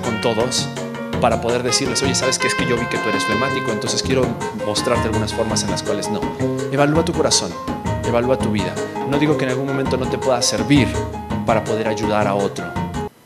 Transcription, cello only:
X:1
M:4/4
L:1/8
Q:1/4=165
K:Fm
V:1 name="Cello" clef=bass
_G,,3 D,3 F,,2- | F,,3 F,3 F,2- | F,3 C,3 F,,2- | F,,3 E,,3 A,,2- |
A,,3 C,3 F,,2- | F,,3 E,,3 A,,2- | A,,3 C,3 F,,2- | F,,3 E,,3 A,,2- |
A,,3 C,3 F,,2 |]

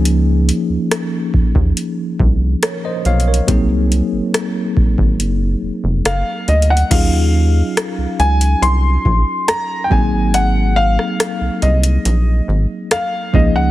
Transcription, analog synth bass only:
X:1
M:4/4
L:1/16
Q:1/4=70
K:Abmix
V:1 name="Analog synth bass" clef=bass
D,,3 E,, z2 E,, E,, z2 C,,2 z2 _C,,2 | C,,3 A,,, z2 A,,, A,,, G,,,2 F,,, F,,, G,,, z =D,,2 | E,,4 z D,, D,,2 C,,2 B,,, z3 A,,,2- | A,,,4 z C,, C,,2 B,,,2 A,,, z3 D,,2 |]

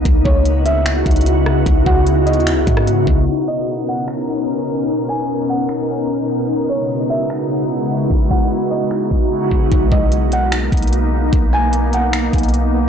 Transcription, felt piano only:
X:1
M:4/4
L:1/8
Q:1/4=149
K:B
V:1 name="Felt piano"
z c2 e z4 | z f2 d z4 | z d2 f z4 | z g2 f z4 |
z c2 e z4 | z f2 d z4 | z d2 f z4 | z g2 f z4 |]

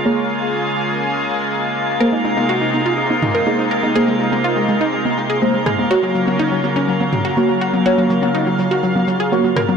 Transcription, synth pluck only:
X:1
M:4/4
L:1/16
Q:1/4=123
K:Abmix
V:1 name="Synth pluck" clef=bass
z16 | B E E E G E E F E E E B E E B E | A A, A, A, F A, A, E A, A, A, A A, A, A A, | G G, G, G, E G, G, D G, G, G, G G, G, G G, |
G G, G, G, E G, G, G G, G, G, A G, G, B G, |]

